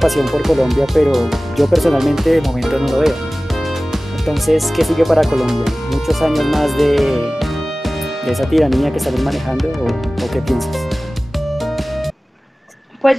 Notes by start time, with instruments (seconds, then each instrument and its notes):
0.00 fingered electric bass A#1, grand piano A#2 A#3 D4 F4 G#4, saxophone section F4 G#4 C5, kick, closed hi-hat, tambourine
0.15 snare
0.27 clap, closed hi-hat, tambourine
0.45 fingered electric bass D2, saxophone section D4 F4 A#4, kick, snare, clap, closed hi-hat, tambourine
0.70 kick, closed hi-hat, tambourine
0.89 fingered electric bass F2, saxophone section D4 F4 G#4, kick, closed hi-hat, tambourine
1.14 grand piano A#3 D4 F4 G4, closed hi-hat, tambourine
1.31 fingered electric bass F1, grand piano A#3 D4 F4 A#4, kick, snare, clap, closed hi-hat, tambourine
1.57 fingered electric bass G1, snare, closed hi-hat, tambourine
1.75 fingered electric bass G#1, grand piano G#2 G#3 C4 D#4 G4, saxophone section C4 D#4 G4, kick, closed hi-hat, tambourine
2.01 clap, closed hi-hat, tambourine
2.18 fingered electric bass A#1, saxophone section D#4 G4 A#4, kick, snare, clap, closed hi-hat, tambourine
2.44 kick, closed hi-hat, tambourine
2.62 fingered electric bass C2, grand piano C3 A#3 C4 E4 G#4, saxophone section D#4 E4 A#4, kick, closed hi-hat, tambourine
2.87 grand piano A#3 C4 E4 F#4, closed hi-hat, tambourine
3.06 fingered electric bass E1, grand piano A#3 C4 E4 A#4, saxophone section D#4 E4 A#4, kick, snare, clap, closed hi-hat, tambourine
3.31 fingered electric bass F#1, snare, closed hi-hat, tambourine
3.49 fingered electric bass F1, grand piano C4 D#4 F4 G#4, saxophone section D#4 G#4 C5, kick, closed hi-hat, tambourine
3.63 snare
3.75 saxophone section D#4 A#4, clap, closed hi-hat, tambourine
3.94 fingered electric bass G1, kick, snare, clap, closed hi-hat, tambourine
4.18 kick, closed hi-hat, tambourine
4.37 fingered electric bass G#1, saxophone section C4 D#4 G#4, kick, closed hi-hat, tambourine
4.62 grand piano C4 D#4 F4 G#4, saxophone section D#4 G#4 C5, closed hi-hat, tambourine
4.80 fingered electric bass G1, grand piano C4 D#4 F4 G#4, kick, snare, clap, closed hi-hat, tambourine
5.05 fingered electric bass G#1, closed hi-hat, tambourine
5.23 fingered electric bass A#1, grand piano A#2 A#3 D4 F4 G#4, saxophone section D4 F4 G#4, kick, closed hi-hat, tambourine
5.36 snare
5.49 clap, closed hi-hat, tambourine
5.67 fingered electric bass C2, saxophone section D4 F4 A#4, kick, snare, clap, closed hi-hat, tambourine
5.92 kick, closed hi-hat, tambourine
6.10 fingered electric bass A#1, saxophone section F4 G#4 D5, kick, closed hi-hat, tambourine
6.35 grand piano A#3 D4 F4 G4, saxophone section F4 G#4 C5, closed hi-hat, tambourine
6.53 fingered electric bass C2, grand piano A#3 D4 F4 G4, kick, snare, clap, closed hi-hat, tambourine
6.79 fingered electric bass D2, closed hi-hat, tambourine
6.98 fingered electric bass D#2, grand piano D#3 A#3 D4 D#4 G4, saxophone section G4 A#4 D5, kick, snare, crash
7.41 fingered electric bass D#2, grand piano D#3 A#3 D4 D#4 G4, saxophone section G4 A#4 D#5, kick, snare
7.84 fingered electric bass D#2, grand piano A#3 D4 D#4 G4, saxophone section G4 A#4 D#5, kick, snare, crash
8.29 mid tom
8.43 floor tom
8.58 floor tom
8.71 fingered electric bass D#2, grand piano D#3 A#3 D4 D#4 G4, string section G3 A#3 D5, kick, snare
9.01 snare
9.16 fingered electric bass D2, kick, snare
9.30 snare
9.59 fingered electric bass C2, kick, mid tom
9.74 mid tom
9.86 fingered electric bass A#1, grand piano A#3 D4 D#4 G4, mid tom
10.03 fingered electric bass F2, grand piano A#3 G4, kick
10.18 snare
10.29 fingered electric bass D#2, grand piano D4 A#4
10.33 floor tom
10.47 fingered electric bass D#2, grand piano D#3 A#3 D4 D#4 G4, kick, closed hi-hat
10.60 snare
10.73 alto saxophone C5, closed hi-hat
10.91 fingered electric bass A#1, kick, snare, closed hi-hat
11.16 kick, closed hi-hat
11.34 fingered electric bass D2, alto saxophone D5, kick, closed hi-hat
11.59 fingered electric bass A#1, grand piano A#3 D#4 A#4, alto saxophone D#5, closed hi-hat
11.78 fingered electric bass C2, kick, snare, closed hi-hat
12.03 fingered electric bass D2, closed hi-hat